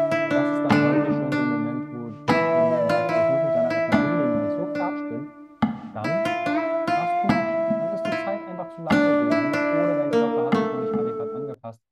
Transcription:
Already playing: D3 A3 D4 E4 E5
0.11 E4
0.31 D4 D5
0.70 D3 D4 D5, taiko rim, taiko high
1.10 taiko high
1.32 D4
2.28 E3 E4 E5, taiko rim, taiko high
2.81 D5
2.89 F4
3.09 E4 E5
3.70 E4
3.92 D4 E5, taiko rim, taiko high
3.97 D5
4.35 taiko high
4.75 D4
5.62 taiko rim, taiko high
6.04 E4 E5
6.25 F4 F5
6.46 E4 E5
6.87 F4 F5
7.29 E4 E5, taiko rim, taiko high
7.70 taiko high
8.05 F4
8.12 E4
8.90 D4 D5, taiko rim, taiko high
9.30 E4 E5
9.43 E5
9.52 D4 D5
10.11 A#3 A#4
10.53 A3 A4, taiko rim, taiko high
10.94 taiko rim, taiko high

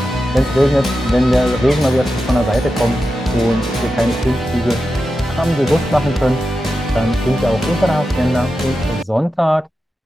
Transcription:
Already playing: B2 D#3 F#3 A3 B3 D#4 F#4 A4 B4 F#5 A5 D#6
0.11 B1 F#3 B3 D#4
0.35 B1 B2 F#3 B3 D#5, kick, open hi-hat
0.60 B1 F#3
0.84 B1 D#4, snare, open hi-hat, tambourine
1.08 B1 F#3 B3, kick
1.31 B1 B2 F#3 B3 A4, kick, snare
1.46 snare
1.56 B1 D#4
1.70 snare
1.80 E2 B2 F#3 B3, snare, tambourine
2.04 B1 F#3 B3 D#4, snare
2.17 snare
2.28 B1 B2 D#3 F#3 A3 B3 F#4 B4 A5 D#6, kick, open hi-hat, tambourine
2.32 F#5
2.52 B1 F#3 B3, kick, tambourine
2.76 B1 B2 D#3 F#3 A3 B3 D#4 F#4, snare, open hi-hat, tambourine
3.00 F#3 B3 A4, kick, tambourine
3.26 B1 D#4, kick, snare
3.38 snare
3.49 A1 F#3 A3 B3 F#4, tambourine
3.62 snare
3.73 B1 B2 D#3 F#3 A3 B3 D#4 F#4, snare, tambourine
3.78 A3
3.98 B1 A3 B3 F#4 A4, snare
4.11 snare
4.21 E1 E2 B2 E3 G3 B3 G4 B4 E5 G5 E6, kick, open hi-hat
4.28 B3
4.46 E1 B3, open hi-hat
4.70 E1 B3, snare, open hi-hat
4.94 E2 B2 E3 G3 B3 C4 E4 G4, kick, open hi-hat
5.18 E1 E2 B2 E3 B3 G4, kick, open hi-hat
5.43 B3, snare, open hi-hat
5.66 E1 E2 B2 E3 G3 B3 G4, snare, open hi-hat
5.70 A3
5.91 F#1 G3 E4, open hi-hat
6.14 G1 G2 D3 G3 B3 D4 F#4 D5 F#5 D6, kick, open hi-hat
6.18 G3
6.39 G1 B3, open hi-hat
6.64 G1 B3, snare, open hi-hat
6.87 G1 G3 B3 D4 F#4, kick, open hi-hat
7.12 G1 G2 D3 G3 D4 F#4, kick, open hi-hat
7.37 G1 B3 C4, open hi-hat
7.61 G1 G3 B3 D4 F#4, snare, open hi-hat
7.86 D4, open hi-hat
8.08 F1 F2 C3 F3 C4 C5 F5 A5 D6, kick, open hi-hat
8.12 C4 D4 A4
8.33 F1 C4, open hi-hat
8.57 F1 F3, snare, open hi-hat
8.82 F3 C4 D4 A4, kick, open hi-hat

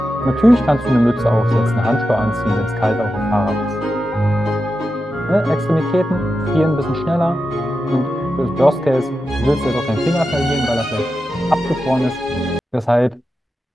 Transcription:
Already playing: C#3 C#4 D#4 F#4 C#5 D#6
0.04 A#3
0.19 C2 C3 G#4 D#5
0.35 C4
0.51 G#3 D#4 C5 G#5
0.68 D#4
0.84 G#3 D#4 G#4 D#5 G#5
1.01 G#3
1.17 A#1 A#2 A#4 C#5 F#6
1.33 A#3
1.50 A#3 C#4 F#4 A#5
1.67 F#4 F5
1.83 A#3 C#4 F#4 A#4 F#5 A#5
2.00 C#4
2.15 A#1 A#2 C#5
2.31 A#3
2.47 A#3 C#4 F#4 A#5
2.65 F#4 F5
2.82 A#3 C#4 F#4 A#4 F#5 A#5
2.98 C#4
3.13 G#1 G#2 C5 G#5 D#6
3.30 D#3
3.47 C4 D#4 G#4 C6
3.64 G#4 G#5
3.81 C4 D#4 G#4 A#4 C6
3.97 D#4
4.13 G#1 G#2 G#5
4.28 D#3
4.45 C4 D#4 G#4 C6
4.62 G#4 G#5
4.79 C4 D#4 G#4 C5 C6
4.96 D#4
5.12 A#1 A#2 G#4 F5 C#6
5.28 F3
5.45 C#4 G#4 C#5 C#6
5.62 G#4
5.79 C#4 G#4 A#4 C#5 C#6
5.97 C#4
6.12 G#1 G#2 C5 F6
6.29 G#3
6.46 C#4 F4 G#4 C#5 C#6
6.64 G#4
6.81 G#1 G#2 C4 F#4 G#4 D#5 C6
6.99 G#4 C5
7.15 C#2 C#3 F4 D#5 C#6
7.33 G#3
7.51 A#2 C#4 F4 G#4 C#6
7.69 C3 G#4
7.87 C#3 C#4 F4 G#4 C#5 C#6
8.05 D#3 F4
8.21 C#2 C#3 F3
8.39 F#3 G#3
8.56 F3 C#4 F4 G#4 C#6
8.75 D#3 G#4
8.92 C#3 C#4 F4 G#4 C#5 C#6
9.10 C3 F4
9.27 C#2 C#3 G#4 G#5
9.43 G#3 C5 C6
9.60 C#4 F4 C#5 C#6
9.79 G#4
9.96 C#4 F4 C#5 F5 F6
10.13 F4
10.29 D#2 D#3 F#5 F#6
10.45 C4
10.62 C4 D#4 G#4
10.79 G#4 D#5 D#6
10.97 C4 G#4 C5 C6
11.14 D#4
11.30 F1 F2 F3 A#4 A#5
11.47 F4
11.64 C#4 G#4
11.81 G#4 G#5
11.98 C#4 G#4 C#5
12.15 C#4
12.31 F1 F2 F3
12.47 F4

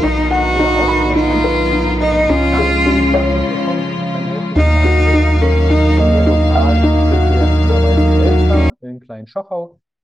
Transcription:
Already playing: D#3 F#3
0.03 B1 B3 D#4
0.31 F#4 F#5
0.59 D#4
0.88 B5
1.15 D#4 F4
1.44 B4
1.72 D#4
2.01 D#4 D#5
2.29 C#2 C#3 F3 G#3 C#4 F4
2.58 G#4
2.86 C#4
3.14 C#5
4.56 D#2 D#3 F#3 A#3 D#4 F5
4.84 F#4
5.13 D#4
5.41 C#4 A#4
5.70 D#4
5.98 A#3 D#5
6.26 D#4
6.55 A#3 F5
6.83 D#4
7.12 F#4
7.40 D#4
7.69 A#4
7.97 D#4
8.25 F#4
8.53 C#4 D#4

